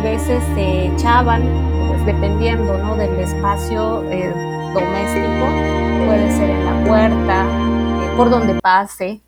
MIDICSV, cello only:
0, 0, Header, 1, 2, 480
1, 0, Start_track
1, 0, Key_signature, -3, "major"
1, 0, Tempo, 845070
1, 1021, Time_signature, 3, 2, 24, 8
1, 4884, End_track
2, 0, Start_track
2, 0, Title_t, "Cello"
2, 0, Program_c, 0, 42
2, 0, Note_on_c, 0, 62, 94
2, 544, Note_on_c, 0, 60, 80
2, 552, Note_off_c, 0, 62, 0
2, 1019, Note_on_c, 0, 58, 79
2, 1028, Note_off_c, 0, 60, 0
2, 1256, Note_on_c, 0, 56, 68
2, 1265, Note_off_c, 0, 58, 0
2, 1490, Note_on_c, 0, 55, 66
2, 1498, Note_off_c, 0, 56, 0
2, 2215, Note_off_c, 0, 55, 0
2, 2714, Note_on_c, 0, 63, 99
2, 3433, Note_on_c, 0, 62, 87
2, 3442, Note_off_c, 0, 63, 0
2, 3894, Note_on_c, 0, 58, 74
2, 3902, Note_off_c, 0, 62, 0
2, 4617, Note_off_c, 0, 58, 0
2, 4884, End_track
0, 0, End_of_file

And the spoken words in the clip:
veces se echaban, pues, dependiendo ¿no? del espacio eh, doméstico, puede ser en la puerta, eh, por donde pase